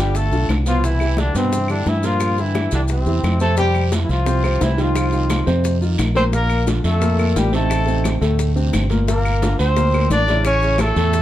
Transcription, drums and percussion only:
0.15 high bongo medium
0.15 high conga soft
0.15 long guiro medium
0.15 maracas medium
0.32 high bongo soft
0.32 high conga soft
0.32 maracas soft
0.49 high bongo soft
0.49 low bongo medium
0.49 high conga medium
0.49 short guiro medium
0.49 claves medium
0.49 maracas soft
0.66 high bongo soft
0.66 high conga soft
0.66 short guiro medium
0.66 maracas medium
0.84 high bongo medium
0.84 high conga soft
0.84 long guiro medium
0.84 maracas medium
1.00 high bongo soft
1.00 high conga soft
1.00 claves medium
1.00 maracas soft
1.17 high bongo medium
1.17 high conga medium
1.17 short guiro medium
1.17 maracas soft
1.34 high conga soft
1.34 short guiro medium
1.34 maracas medium
1.52 high bongo medium
1.52 high conga soft
1.52 long guiro medium
1.52 maracas medium
1.68 high bongo soft
1.68 high conga soft
1.68 claves medium
1.68 maracas soft
1.86 high bongo soft
1.86 low bongo medium
1.86 high conga medium
1.86 short guiro medium
1.86 maracas soft
2.03 high bongo soft
2.03 high conga soft
2.03 short guiro medium
2.03 maracas medium
2.20 high bongo medium
2.20 high conga soft
2.20 long guiro medium
2.20 claves medium
2.20 maracas medium
2.37 high bongo soft
2.37 high conga soft
2.37 maracas soft
2.54 high bongo medium
2.54 high conga medium
2.54 short guiro medium
2.54 claves medium
2.54 maracas soft
2.71 high conga soft
2.71 short guiro medium
2.71 maracas medium
2.88 high bongo medium
2.88 high conga soft
2.88 long guiro medium
2.88 maracas medium
3.06 high bongo soft
3.06 high conga soft
3.06 maracas soft
3.24 high bongo soft
3.24 low bongo medium
3.24 high conga medium
3.24 short guiro medium
3.24 claves medium
3.24 maracas soft
3.40 high bongo soft
3.40 high conga soft
3.40 short guiro medium
3.40 maracas medium
3.57 high bongo medium
3.57 high conga soft
3.57 long guiro medium
3.57 maracas medium
3.75 high bongo soft
3.75 high conga soft
3.75 claves medium
3.75 maracas soft
3.92 high bongo medium
3.92 high conga medium
3.92 short guiro medium
3.92 maracas medium
4.09 high bongo soft
4.09 high conga soft
4.09 short guiro medium
4.09 maracas soft
4.26 high bongo medium
4.26 high conga soft
4.26 long guiro medium
4.26 maracas medium
4.44 high conga soft
4.44 claves medium
4.44 maracas soft
4.61 high bongo soft
4.61 low bongo medium
4.61 high conga medium
4.61 short guiro medium
4.61 maracas medium
4.78 high bongo soft
4.78 short guiro medium
4.78 maracas soft
4.95 high bongo medium
4.95 high conga soft
4.95 long guiro medium
4.95 claves medium
4.95 maracas medium
5.12 high bongo soft
5.12 high conga soft
5.12 maracas soft
5.30 high bongo medium
5.30 high conga medium
5.30 short guiro medium
5.30 claves medium
5.30 maracas medium
5.47 high bongo soft
5.47 high conga soft
5.47 short guiro medium
5.47 maracas soft
5.64 high bongo medium
5.64 high conga soft
5.64 long guiro medium
5.64 maracas medium
5.82 high conga soft
5.82 maracas soft
5.98 high bongo soft
5.98 low bongo medium
5.98 high conga medium
5.98 short guiro medium
5.98 claves medium
5.98 maracas medium
6.16 high bongo soft
6.16 high conga medium
6.16 short guiro medium
6.16 maracas soft
6.33 high bongo medium
6.33 high conga soft
6.33 long guiro medium
6.33 maracas medium
6.50 high bongo soft
6.50 high conga soft
6.50 claves medium
6.50 maracas soft
6.67 high bongo medium
6.67 high conga medium
6.67 short guiro medium
6.67 maracas medium
6.84 high bongo soft
6.84 high conga soft
6.84 short guiro medium
6.84 maracas soft
7.02 high bongo medium
7.02 long guiro medium
7.02 maracas medium
7.19 high conga soft
7.19 claves medium
7.19 maracas soft
7.36 high bongo soft
7.36 low bongo medium
7.36 high conga medium
7.36 short guiro medium
7.36 maracas medium
7.53 high bongo soft
7.53 short guiro medium
7.53 maracas soft
7.70 high bongo medium
7.70 long guiro medium
7.70 claves medium
7.70 maracas medium
7.88 high bongo soft
7.88 high conga soft
7.88 maracas soft
8.04 high bongo medium
8.04 high conga medium
8.04 short guiro medium
8.04 claves medium
8.04 maracas medium
8.22 high bongo soft
8.22 high conga soft
8.22 short guiro medium
8.22 maracas soft
8.39 high bongo medium
8.39 high conga soft
8.39 long guiro medium
8.39 maracas medium
8.56 high conga soft
8.56 maracas soft
8.73 high bongo soft
8.73 low bongo medium
8.73 high conga medium
8.73 short guiro medium
8.73 claves medium
8.73 maracas medium
8.90 high bongo soft
8.90 high conga medium
8.90 short guiro medium
8.90 maracas soft
9.07 high bongo medium
9.07 high conga soft
9.07 long guiro medium
9.07 maracas medium
9.25 high bongo soft
9.25 high conga soft
9.25 claves medium
9.25 maracas soft
9.42 high bongo medium
9.42 high conga medium
9.42 short guiro medium
9.42 maracas medium
9.59 high bongo soft
9.59 high conga soft
9.59 short guiro medium
9.59 maracas soft
9.77 high bongo medium
9.77 high conga soft
9.77 long guiro medium
9.77 maracas medium
9.93 high conga soft
9.93 claves medium
9.93 maracas soft
10.10 high bongo soft
10.10 low bongo medium
10.10 high conga medium
10.10 short guiro medium
10.10 maracas medium
10.28 high bongo soft
10.28 high conga medium
10.28 short guiro medium
10.28 maracas soft
10.45 high bongo medium
10.45 high conga soft
10.45 long guiro medium
10.45 claves medium
10.45 maracas medium
10.62 high bongo soft
10.62 high conga soft
10.62 maracas soft
10.78 high bongo medium
10.78 high conga medium
10.78 short guiro medium
10.78 claves medium
10.78 maracas medium
10.96 high bongo soft
10.96 high conga soft
10.96 short guiro medium
10.96 maracas soft
11.13 high bongo medium
11.13 high conga soft
11.13 long guiro medium
11.13 maracas medium

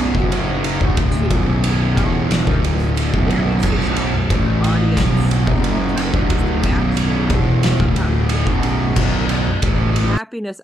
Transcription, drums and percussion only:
0.15 kick loud
0.32 ride loud
0.64 ride medium
0.81 kick loud
0.97 kick loud
0.97 ride loud
1.30 kick loud
1.30 ride medium
1.64 ride loud
1.97 kick loud
1.97 ride medium
2.31 snare loud
2.31 ride loud
2.47 kick loud
2.64 ride medium
2.97 ride medium
3.14 kick loud
3.30 ride medium
3.63 kick loud
3.63 crash loud
3.81 snare soft
3.96 ride medium
4.30 kick loud
4.30 ride loud
4.64 ride medium
4.97 kick loud
4.97 snare loud
4.97 ride loud
5.31 ride medium
5.47 kick loud
5.64 ride loud
5.97 ride medium
6.14 kick loud
6.30 kick loud
6.30 ride loud
6.63 kick loud
6.63 ride medium
6.97 ride loud
7.30 kick loud
7.30 ride medium
7.63 snare loud
7.63 ride loud
7.80 kick loud
7.96 ride medium
8.29 ride loud
8.47 kick loud
8.63 ride medium
8.96 kick loud
8.96 crash medium
9.29 ride medium
9.62 kick loud
9.62 ride loud
9.96 ride medium

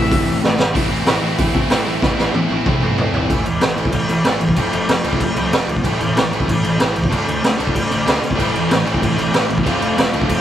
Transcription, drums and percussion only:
0.11 kick loud
0.11 open hi-hat medium
0.44 snare medium
0.59 snare loud
0.75 kick loud
0.75 open hi-hat medium
1.06 snare loud
1.06 open hi-hat medium
1.38 kick loud
1.38 open hi-hat medium
1.55 kick medium
1.70 snare loud
1.70 open hi-hat medium
2.02 kick loud
2.02 snare medium
2.18 snare medium
2.34 high tom medium
2.50 high tom medium
2.66 kick loud
2.66 mid tom medium
2.82 mid tom medium
2.98 floor tom loud
3.14 floor tom medium
3.30 kick loud
3.30 crash medium
3.46 crash medium
3.61 snare loud
3.61 crash medium
3.78 crash medium
3.85 kick medium
3.92 kick medium
3.92 crash medium
4.09 crash medium
4.25 snare loud
4.25 crash medium
4.41 crash medium
4.49 kick medium
4.56 kick medium
4.56 crash medium
4.73 crash medium
4.89 snare loud
4.89 crash medium
5.04 crash medium
5.13 kick medium
5.20 kick medium
5.20 crash medium
5.37 crash medium
5.53 snare loud
5.53 crash medium
5.69 crash medium
5.76 kick medium
5.84 kick medium
5.84 crash medium
6.00 crash medium
6.17 snare loud
6.17 crash medium
6.33 crash medium
6.40 kick medium
6.48 kick medium
6.48 crash medium
6.64 crash medium
6.80 snare loud
6.80 crash medium
6.96 crash medium
7.04 kick medium
7.12 kick loud
7.12 crash medium
7.28 crash medium
7.44 snare loud
7.44 crash medium
7.60 crash medium
7.67 kick medium
7.75 kick medium
7.75 crash medium
7.92 crash medium
8.08 snare loud
8.08 crash medium
8.23 crash medium
8.31 kick medium
8.39 kick medium
8.39 crash medium
8.55 crash medium
8.71 snare loud
8.71 crash medium
8.87 crash medium
8.94 kick medium
9.02 kick loud
9.02 crash medium
9.18 crash medium
9.34 snare loud
9.34 crash medium
9.50 crash medium
9.58 kick medium
9.66 kick loud
9.66 crash medium
9.82 crash medium
9.98 snare loud
9.98 crash medium
10.14 crash medium
10.22 kick medium
10.29 kick medium
10.29 crash medium

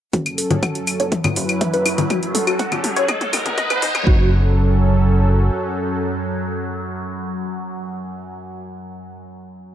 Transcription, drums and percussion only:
0.13 kick loud
0.13 closed hi-hat medium
0.13 mid tom soft
0.26 closed hi-hat soft
0.26 claves soft
0.38 open hi-hat loud
0.51 closed hi-hat soft
0.51 low conga medium
0.63 kick loud
0.63 closed hi-hat medium
0.63 mid tom soft
0.63 claves medium
0.75 closed hi-hat soft
0.87 open hi-hat loud
0.87 claves soft
1.00 closed hi-hat soft
1.12 kick loud
1.12 closed hi-hat medium
1.12 mid tom medium
1.24 closed hi-hat soft
1.24 low conga medium
1.24 claves medium
1.36 open hi-hat loud
1.49 closed hi-hat soft
1.49 claves soft
1.61 kick loud
1.61 closed hi-hat medium
1.61 mid tom medium
1.74 closed hi-hat soft
1.86 open hi-hat loud
1.86 claves medium
1.98 closed hi-hat soft
1.98 low conga medium
2.10 kick loud
2.10 closed hi-hat medium
2.10 mid tom medium
2.10 claves soft
2.23 closed hi-hat soft
2.35 open hi-hat loud
2.35 mid tom medium
2.47 closed hi-hat soft
2.47 claves medium
2.59 kick loud
2.59 closed hi-hat medium
2.59 mid tom medium
2.72 closed hi-hat soft
2.72 low conga medium
2.72 claves medium
2.84 open hi-hat loud
2.84 mid tom medium
2.96 closed hi-hat soft
3.08 kick loud
3.08 closed hi-hat medium
3.08 mid tom medium
3.08 claves medium
3.21 closed hi-hat soft
3.21 mid tom medium
3.33 open hi-hat loud
3.33 mid tom medium
3.33 claves medium
3.46 closed hi-hat soft
3.46 mid tom medium
3.46 low conga medium
3.58 kick loud
3.58 closed hi-hat medium
3.58 mid tom loud
3.70 closed hi-hat soft
3.70 mid tom medium
3.70 claves medium
3.82 open hi-hat loud
3.82 mid tom loud
3.95 closed hi-hat soft
3.95 mid tom loud
3.95 claves medium
4.07 kick loud

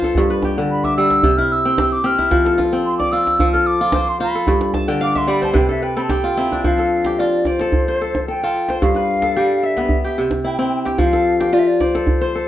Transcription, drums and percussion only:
0.02 djembe tone medium
0.15 djembe slap soft
0.15 djembe bass medium
0.42 djembe slap soft
0.42 djembe tone medium
0.84 djembe tone soft
1.10 djembe slap medium
1.23 djembe bass medium
1.38 djembe tone medium
1.78 djembe slap medium
1.78 djembe tone medium
2.19 djembe tone medium
2.32 djembe slap soft
2.32 djembe bass medium
2.46 djembe slap medium
2.59 djembe slap soft
2.59 djembe tone medium
3.00 djembe tone medium
3.27 djembe slap medium
3.39 djembe bass medium
3.54 djembe tone medium
3.92 djembe slap medium
3.92 djembe tone medium
4.47 djembe bass medium
4.61 djembe slap medium
4.74 djembe tone medium
4.87 djembe slap soft
5.01 djembe slap soft
5.15 djembe tone soft
5.43 djembe slap medium
5.55 djembe bass medium
5.70 djembe tone medium
6.09 djembe slap medium
6.09 djembe tone medium
6.52 djembe slap soft
6.52 djembe tone soft
6.64 djembe bass medium
6.78 djembe tone medium
7.05 djembe slap medium
7.45 djembe tone medium
7.59 djembe slap medium
7.72 djembe bass medium
8.00 djembe slap soft
8.15 djembe slap soft
8.15 djembe tone medium
8.69 djembe slap medium
8.82 djembe bass medium
8.95 djembe tone medium
9.22 djembe slap medium
9.77 djembe slap medium
9.89 djembe bass medium
10.17 djembe slap soft
10.31 djembe slap soft
10.31 djembe tone soft
10.86 djembe slap soft
10.99 djembe bass medium
11.13 djembe tone medium
11.41 djembe slap medium
11.81 djembe tone medium
11.95 djembe slap medium
12.07 djembe bass medium
12.35 djembe slap soft

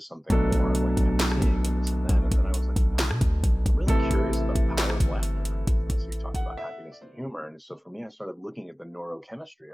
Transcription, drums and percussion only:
0.30 kick loud
0.30 closed hi-hat medium
0.52 kick medium
0.52 closed hi-hat medium
0.75 closed hi-hat medium
0.97 kick loud
0.97 closed hi-hat medium
1.19 snare loud
1.19 clap loud
1.19 closed hi-hat loud
1.32 cross-stick loud
1.42 kick loud
1.42 closed hi-hat medium
1.65 closed hi-hat medium
1.87 closed hi-hat medium
2.09 kick loud
2.09 closed hi-hat medium
2.32 kick medium
2.32 closed hi-hat medium
2.54 closed hi-hat medium
2.76 kick loud
2.76 closed hi-hat medium
2.99 snare loud
2.99 clap loud
2.99 closed hi-hat medium
3.11 cross-stick loud
3.21 kick loud
3.21 closed hi-hat medium
3.44 kick loud
3.44 closed hi-hat medium
3.66 kick loud
3.66 closed hi-hat medium
3.88 kick loud
3.88 closed hi-hat medium
4.11 kick medium
4.11 closed hi-hat medium
4.33 closed hi-hat medium
4.55 kick loud
4.55 closed hi-hat medium
4.78 snare loud
4.78 clap loud
4.78 closed hi-hat loud
4.90 cross-stick loud
5.00 kick medium
5.00 closed hi-hat medium
5.23 closed hi-hat medium
5.45 closed hi-hat medium
5.67 kick loud
5.67 closed hi-hat medium
5.90 kick medium
5.90 closed hi-hat medium
6.12 closed hi-hat medium
6.34 kick loud
6.34 closed hi-hat medium

